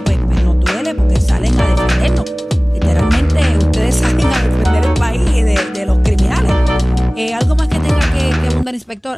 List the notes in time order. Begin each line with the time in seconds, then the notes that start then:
Already playing: A3 D#4 B4
0.06 B1 D5, kick, closed hi-hat
0.37 B1, snare
0.67 clap, closed hi-hat
0.85 closed hi-hat
0.98 B1
1.16 kick, closed hi-hat
1.29 B1, closed hi-hat
1.46 closed hi-hat
1.50 closed hi-hat
1.53 closed hi-hat
1.56 D#4 F#4 A4 D5, kick, closed hi-hat
1.77 D#4 F#4 A4 D5, closed hi-hat
1.90 clap, closed hi-hat
2.08 closed hi-hat
2.16 closed hi-hat
2.26 closed hi-hat
2.38 closed hi-hat
2.51 kick, closed hi-hat
2.82 D#2, snare
2.99 D#4 F#4 A4 D5, kick
3.12 clap, closed hi-hat
3.30 closed hi-hat
3.43 clap
3.61 closed hi-hat
3.73 B1, closed hi-hat
3.91 closed hi-hat
4.04 clap
4.22 D#4 F#4 A4 D5, kick, closed hi-hat
4.35 clap, closed hi-hat
4.65 D#2 D#4 F#4 A4 F#5, closed hi-hat
4.83 D#4 F#4 A4 C#5, snare, closed hi-hat
4.96 B1 F#5, kick, closed hi-hat
5.27 B1, snare
5.57 clap, closed hi-hat
5.75 closed hi-hat
5.88 B1
6.05 kick, closed hi-hat
6.19 B1, closed hi-hat
6.36 closed hi-hat
6.49 D#4 F#4 A4 D5, kick
6.67 D#4 F#4 A4 D5, closed hi-hat
6.80 closed hi-hat
6.97 closed hi-hat
7.28 closed hi-hat
7.41 kick, closed hi-hat
7.59 closed hi-hat
7.71 D#2, snare
7.89 D#4 F#4 A4 D5, kick, closed hi-hat
8.02 clap, closed hi-hat
8.20 closed hi-hat
8.33 clap
8.50 closed hi-hat